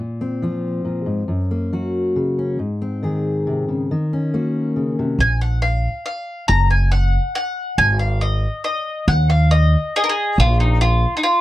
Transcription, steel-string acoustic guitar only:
0.00 0.84 A#2 medium
0.21 1.27 C4 soft
0.42 1.27 F3 soft
0.42 1.30 F4 soft
0.85 1.07 A#2 soft
1.06 1.28 G#2 soft
1.28 2.57 F#2 medium
1.51 2.57 A#3 soft
1.73 2.57 F#3 soft
1.73 2.57 F#4 soft
2.16 2.57 C#3 medium
2.39 2.57 C#4 soft
2.59 3.87 G#2 medium
2.82 3.88 C4 soft
3.03 3.90 D#3 medium
3.03 3.88 G#4 soft
3.47 3.68 C3 medium
3.68 3.90 C#3 soft
3.91 5.21 D#3 medium
4.13 5.18 C#4 medium
4.34 5.18 A#3 medium
4.34 5.18 F#4 soft
4.76 4.98 C#3 medium
4.99 5.21 C3 medium

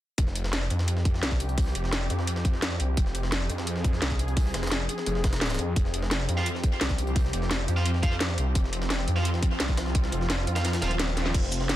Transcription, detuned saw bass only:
0.18 0.69 F1 loud
0.70 1.21 F2 medium
1.23 1.74 C2 medium
1.75 2.09 F1 loud
2.10 2.61 F2 medium
2.62 2.78 F2 medium
2.80 2.96 C2 loud
2.97 3.48 F1 medium
3.50 4.00 F2 loud
4.02 4.53 C2 medium
4.54 4.88 F1 medium
5.07 5.57 F1 medium
5.59 5.75 F2 loud
5.76 6.27 F1 medium
6.29 6.80 F2 medium
6.81 7.32 C2 medium
7.33 7.67 F1 loud
7.68 8.19 F2 medium
8.21 8.37 F2 loud
8.38 8.54 C2 loud
8.55 9.06 F1 loud
9.08 9.59 F2 loud
9.60 10.11 C2 medium
10.12 10.46 F1 loud
10.47 10.81 F2 medium
10.82 11.33 D#1 loud
11.34 11.76 F1 loud

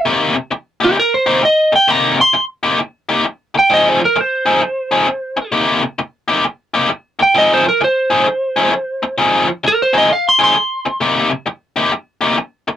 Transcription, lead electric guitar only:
0.85 0.99 G4 medium
0.99 1.13 A#4 medium
1.14 1.43 C5 medium
1.45 1.73 D#5 medium
1.76 1.90 G5 medium
1.90 2.19 A#5 medium
2.21 2.44 C6 medium
3.59 3.72 G5 medium
3.74 3.89 D#5 medium
3.89 4.02 C5 medium
4.05 4.21 A#4 medium
4.21 5.51 C5 loud
7.22 7.36 G5 medium
7.38 7.51 D#5 medium
7.54 7.67 C5 medium
7.69 7.82 A#4 medium
7.84 9.15 C5 medium
9.68 9.82 A#4 medium
9.82 9.95 C5 medium
9.98 10.13 D#5 medium
10.13 10.26 F5 medium
10.29 10.41 C6 medium
10.44 11.30 C6 medium

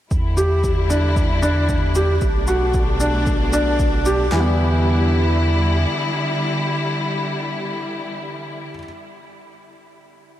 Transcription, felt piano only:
0.37 0.68 G4 medium
0.90 1.20 D4 medium
1.42 1.73 D4 medium
1.96 2.11 G4 medium
2.48 2.78 F#4 medium
3.00 3.31 D4 medium
3.53 3.84 D4 medium
4.06 4.21 G4 medium
4.32 8.70 E3 medium
4.36 8.74 G3 medium
4.36 8.78 B3 medium
4.44 8.82 E4 medium

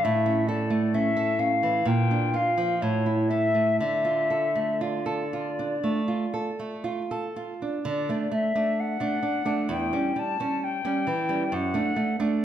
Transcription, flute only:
0.03 0.49 E5 medium
0.47 0.96 D5 medium
0.94 1.41 E5 medium
1.39 1.88 F5 medium
1.87 2.38 G5 medium
2.36 2.83 F5 medium
2.81 3.30 C#5 medium
3.29 3.79 E5 medium
3.80 4.82 E5 medium
4.81 6.86 D5 soft
7.87 8.35 D5 medium
8.34 8.81 E5 medium
8.80 9.74 F#5 medium
9.73 10.20 G5 medium
10.19 10.65 A5 medium
10.64 11.55 G5 medium
11.54 12.16 F#5 medium

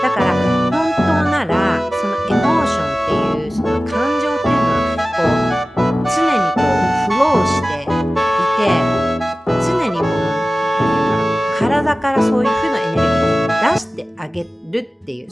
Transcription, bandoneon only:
0.00 0.14 A4 medium
0.00 0.14 C#5 medium
0.19 0.68 B4 medium
0.19 0.68 D5 medium
0.72 1.21 E5 medium
0.72 1.21 G#5 medium
1.25 1.37 D5 medium
1.25 1.37 F#5 medium
1.51 1.88 B4 medium
1.51 1.88 E5 medium
1.91 2.28 B4 soft
1.91 2.28 D5 medium
2.30 2.43 D5 medium
2.30 2.44 F#5 medium
2.43 3.34 C#5 medium
2.43 3.33 E5 medium
3.65 3.78 A4 soft
3.65 3.77 C#5 medium
3.92 4.42 B4 medium
3.92 4.46 D5 medium
4.45 4.94 C#5 medium
4.45 4.94 E5 medium
4.98 5.05 E5 medium
4.98 5.05 G#5 medium
5.04 5.12 A5 medium
5.12 5.49 E5 medium
5.12 5.52 G#5 medium
5.50 5.63 D5 medium
5.50 5.62 F#5 medium
5.77 5.90 B4 medium
5.77 5.89 E5 medium
6.05 6.54 D5 medium
6.05 6.53 F#5 medium
6.57 7.06 F#5 medium
6.57 7.06 A5 medium
7.10 7.59 A5 medium
7.10 7.58 C#6 medium
7.63 7.75 G#5 medium
7.63 7.74 B5 medium
7.89 8.01 G#4 medium
7.89 8.01 B4 medium
8.16 8.64 A4 medium
8.16 8.64 C#5 medium
8.68 9.17 C#5 medium
8.68 9.17 E5 medium
9.20 9.32 E5 medium
9.20 9.32 G#5 medium
9.48 9.84 B4 medium
9.48 9.88 E5 medium
9.90 9.93 E5 medium
9.95 10.00 B4 soft
9.95 10.01 D5 medium
10.02 11.59 A4 soft
10.02 11.59 C#5 medium
12.17 12.30 E4 medium
12.17 12.29 B4 medium
12.45 12.94 A4 medium
12.45 12.93 C#5 medium
12.97 13.46 C#5 medium
12.97 13.46 E5 loud
13.49 13.78 E5 medium
13.49 13.78 G#5 loud

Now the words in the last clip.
だから本当なら、そのエモーションっていうその感情っていうのは、こう、常にこう、フローしていて、常にこの何て言うのかな体からそういう負のエネルギーっていうのを出してあげるっていう。